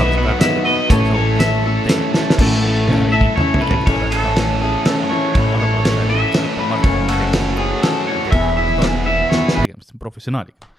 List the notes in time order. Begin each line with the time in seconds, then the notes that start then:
Already playing: B1 F#3 B3 D#4 F#4 B4 E5
0.14 B3 D#4 B4 F#5
0.40 F#3 B3 D#4 B4 E5, snare, closed hi-hat
0.64 D#4 F#4 B4 D#5
0.68 B3
0.90 A1 A2 E3 A3 C#4 E4 A4 C#5, kick, closed hi-hat
1.14 A3 C#4 A4 C#5
1.38 E3 A3 C#4 A4 E5, snare, closed hi-hat
1.64 A3 C#4 E4 A4
1.89 A3 C#4 E4 A4, snare, closed hi-hat
2.14 A3 C#4 E4 A4, snare
2.30 snare
2.39 A1 A2 E3 A3 C#4 E4 A4, kick, crash
2.64 A3
2.88 A3 C#4 E4, high tom
2.92 A4
3.12 A4 E5
3.21 kick
3.36 A3 C#4 C#5, mid tom
3.40 E4 A4
3.54 floor tom
3.61 C#4 E4 A4 B4
3.66 A3
3.71 floor tom
3.86 A1 A2 E3 A3 C#4 E4 A4 C#5, kick, ride
4.11 A4, ride
4.36 A3 C#4 E4 A4, snare, ride
4.61 A3 C#4 E4 G#4 A4
4.85 A3 C#4 E4 A4, snare, ride
5.10 E3 C#4 E4 A4 C#5
5.14 A3
5.34 A1 A2 E3 A3 C#4 E4 A4 C#5, kick, ride
5.60 A4 C#5
5.85 A3 C#4 E4 A4, snare, ride
6.09 A3 C#4 E4 A4 E5
6.34 A3 C#4 E4 A4, snare, ride
6.59 E3 B4
6.83 F#1 F#2 C#3 E3 A3 C#4 A4 C#5, kick, ride
7.08 F#4 A4, ride
7.32 E3 A3 C#4 A4, snare, ride
7.57 E3 A3 C#4 F#4 G#4 A4
7.82 E3 A3 C#4 A4, snare, ride
8.07 E3 C#5
8.31 E1 E2 E3 B3 E4 G#4 E5, kick, ride
8.57 E4 E5
8.81 E3 B3 E4 G#4, snare, ride
9.06 B3 E4 G#4 E5
9.30 F#1 E3 B3 E4 C#5, snare
9.34 G#4
9.48 snare
9.55 G#1 E3 B3 E4 G#4 B4